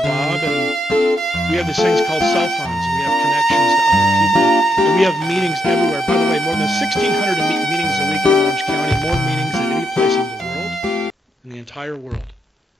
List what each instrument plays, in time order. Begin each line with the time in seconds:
0.04 steel-string acoustic guitar D3, violin F5
0.46 steel-string acoustic guitar C4 D4 F4 A4
0.90 steel-string acoustic guitar C4 D4 F4 A4
1.17 violin F5
1.34 steel-string acoustic guitar F2
1.58 violin G5
1.78 steel-string acoustic guitar A3 C4 F4 A4
2.20 steel-string acoustic guitar A3 C4 F4 A4
2.64 steel-string acoustic guitar F2, violin A#5
3.06 steel-string acoustic guitar C4 D4 F4 A#4
3.50 steel-string acoustic guitar C4 D4 F4 A#4
3.92 steel-string acoustic guitar G2
4.35 steel-string acoustic guitar A#3 D4 F4 G4
4.77 steel-string acoustic guitar A#3 D4 F4 G4
5.21 steel-string acoustic guitar C3, violin G5
5.65 steel-string acoustic guitar A#3 C4 F4 G4
6.08 steel-string acoustic guitar A#3 C4 E4 G4
6.53 steel-string acoustic guitar G#2
6.95 steel-string acoustic guitar A#3 C4 D#4 G#4
7.39 steel-string acoustic guitar A#3 C4 D#4 G#4
7.83 steel-string acoustic guitar G2
8.25 steel-string acoustic guitar B3 D4 E4 G4
8.68 steel-string acoustic guitar B3 D4 E4 G4
9.13 steel-string acoustic guitar C3
9.54 steel-string acoustic guitar A#3 C4 F4 G4
9.96 steel-string acoustic guitar A#3 C4 E4 G4
10.39 steel-string acoustic guitar F2, violin F5
10.83 steel-string acoustic guitar A3 C4 F4 G4